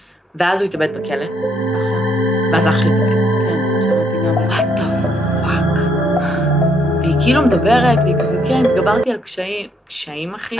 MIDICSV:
0, 0, Header, 1, 5, 480
1, 0, Start_track
1, 0, Key_signature, 0, "minor"
1, 0, Tempo, 451128
1, 564, Time_signature, 4, 2, 24, 8
1, 9613, End_track
2, 0, Start_track
2, 0, Title_t, "Kalimba"
2, 0, Program_c, 0, 108
2, 807, Note_on_c, 0, 76, 68
2, 1034, Note_off_c, 0, 76, 0
2, 1045, Note_on_c, 0, 74, 82
2, 1495, Note_off_c, 0, 74, 0
2, 1519, Note_on_c, 0, 72, 74
2, 2439, Note_off_c, 0, 72, 0
2, 2722, Note_on_c, 0, 76, 73
2, 3174, Note_off_c, 0, 76, 0
2, 3212, Note_on_c, 0, 74, 77
2, 4126, Note_off_c, 0, 74, 0
2, 4161, Note_on_c, 0, 72, 82
2, 4390, Note_off_c, 0, 72, 0
2, 4646, Note_on_c, 0, 77, 88
2, 4873, Note_off_c, 0, 77, 0
2, 4883, Note_on_c, 0, 76, 90
2, 5334, Note_off_c, 0, 76, 0
2, 5365, Note_on_c, 0, 74, 80
2, 6282, Note_off_c, 0, 74, 0
2, 6560, Note_on_c, 0, 77, 88
2, 7013, Note_off_c, 0, 77, 0
2, 7040, Note_on_c, 0, 76, 70
2, 7959, Note_off_c, 0, 76, 0
2, 7999, Note_on_c, 0, 74, 76
2, 8230, Note_off_c, 0, 74, 0
2, 8483, Note_on_c, 0, 76, 70
2, 8711, Note_off_c, 0, 76, 0
2, 8722, Note_on_c, 0, 74, 79
2, 9174, Note_off_c, 0, 74, 0
2, 9198, Note_on_c, 0, 72, 79
2, 9613, Note_off_c, 0, 72, 0
2, 9613, End_track
3, 0, Start_track
3, 0, Title_t, "Harp"
3, 0, Program_c, 1, 46
3, 566, Note_on_c, 1, 67, 94
3, 807, Note_on_c, 1, 69, 75
3, 1043, Note_on_c, 1, 72, 84
3, 1279, Note_off_c, 1, 67, 0
3, 1520, Note_off_c, 1, 69, 0
3, 1524, Note_on_c, 1, 69, 75
3, 1755, Note_off_c, 1, 72, 0
3, 1759, Note_on_c, 1, 72, 83
3, 2233, Note_off_c, 1, 69, 0
3, 2476, Note_off_c, 1, 72, 0
3, 2959, Note_on_c, 1, 69, 80
3, 3929, Note_on_c, 1, 72, 82
3, 4160, Note_on_c, 1, 67, 89
3, 4403, Note_on_c, 1, 64, 91
3, 4649, Note_on_c, 1, 65, 76
3, 4885, Note_on_c, 1, 76, 80
3, 5116, Note_off_c, 1, 64, 0
3, 5121, Note_on_c, 1, 64, 86
3, 5296, Note_off_c, 1, 69, 0
3, 5359, Note_off_c, 1, 65, 0
3, 5363, Note_on_c, 1, 65, 76
3, 5602, Note_on_c, 1, 88, 80
3, 5844, Note_off_c, 1, 64, 0
3, 5848, Note_on_c, 1, 64, 96
3, 6035, Note_off_c, 1, 72, 0
3, 6081, Note_off_c, 1, 65, 0
3, 6086, Note_on_c, 1, 65, 78
3, 6325, Note_on_c, 1, 74, 81
3, 6665, Note_off_c, 1, 67, 0
3, 6718, Note_off_c, 1, 76, 0
3, 6794, Note_off_c, 1, 65, 0
3, 6798, Note_on_c, 1, 65, 77
3, 7043, Note_off_c, 1, 88, 0
3, 7276, Note_off_c, 1, 64, 0
3, 7280, Note_on_c, 1, 64, 96
3, 7764, Note_on_c, 1, 76, 85
3, 7996, Note_off_c, 1, 64, 0
3, 8001, Note_on_c, 1, 64, 81
3, 8247, Note_on_c, 1, 67, 93
3, 8290, Note_off_c, 1, 74, 0
3, 8486, Note_on_c, 1, 69, 74
3, 8722, Note_on_c, 1, 72, 88
3, 8957, Note_off_c, 1, 67, 0
3, 8961, Note_on_c, 1, 67, 91
3, 9198, Note_off_c, 1, 69, 0
3, 9202, Note_on_c, 1, 69, 72
3, 9434, Note_off_c, 1, 72, 0
3, 9438, Note_on_c, 1, 72, 81
3, 9482, Note_off_c, 1, 65, 0
3, 9597, Note_off_c, 1, 76, 0
3, 9613, Note_off_c, 1, 64, 0
3, 9613, Note_off_c, 1, 67, 0
3, 9613, Note_off_c, 1, 69, 0
3, 9613, Note_off_c, 1, 72, 0
3, 9613, End_track
4, 0, Start_track
4, 0, Title_t, "Synth texture"
4, 0, Program_c, 2, 99
4, 563, Note_on_c, 2, 60, 78
4, 565, Note_on_c, 2, 69, 72
4, 565, Note_on_c, 2, 79, 73
4, 565, Note_on_c, 2, 83, 85
4, 4365, Note_off_c, 2, 60, 0
4, 4366, Note_off_c, 2, 69, 0
4, 4366, Note_off_c, 2, 79, 0
4, 4366, Note_off_c, 2, 83, 0
4, 4403, Note_on_c, 2, 65, 76
4, 4404, Note_on_c, 2, 64, 70
4, 4405, Note_on_c, 2, 62, 81
4, 4405, Note_on_c, 2, 80, 88
4, 8205, Note_off_c, 2, 65, 0
4, 8206, Note_off_c, 2, 62, 0
4, 8206, Note_off_c, 2, 64, 0
4, 8206, Note_off_c, 2, 80, 0
4, 8242, Note_on_c, 2, 79, 89
4, 8243, Note_on_c, 2, 60, 81
4, 8243, Note_on_c, 2, 69, 74
4, 8243, Note_on_c, 2, 83, 70
4, 9613, Note_off_c, 2, 60, 0
4, 9613, Note_off_c, 2, 69, 0
4, 9613, Note_off_c, 2, 79, 0
4, 9613, Note_off_c, 2, 83, 0
4, 9613, End_track
5, 0, Start_track
5, 0, Title_t, "Ambient pad"
5, 0, Program_c, 3, 92
5, 565, Note_on_c, 3, 45, 74
5, 565, Note_on_c, 3, 55, 72
5, 565, Note_on_c, 3, 60, 69
5, 565, Note_on_c, 3, 72, 85
5, 4366, Note_off_c, 3, 45, 0
5, 4366, Note_off_c, 3, 55, 0
5, 4366, Note_off_c, 3, 60, 0
5, 4366, Note_off_c, 3, 72, 0
5, 4404, Note_on_c, 3, 40, 76
5, 4405, Note_on_c, 3, 50, 70
5, 4405, Note_on_c, 3, 53, 72
5, 4405, Note_on_c, 3, 68, 86
5, 8206, Note_off_c, 3, 40, 0
5, 8206, Note_off_c, 3, 50, 0
5, 8206, Note_off_c, 3, 53, 0
5, 8206, Note_off_c, 3, 68, 0
5, 8242, Note_on_c, 3, 72, 82
5, 8243, Note_on_c, 3, 45, 75
5, 8243, Note_on_c, 3, 60, 72
5, 8244, Note_on_c, 3, 55, 73
5, 9613, Note_off_c, 3, 45, 0
5, 9613, Note_off_c, 3, 55, 0
5, 9613, Note_off_c, 3, 60, 0
5, 9613, Note_off_c, 3, 72, 0
5, 9613, End_track
0, 0, End_of_file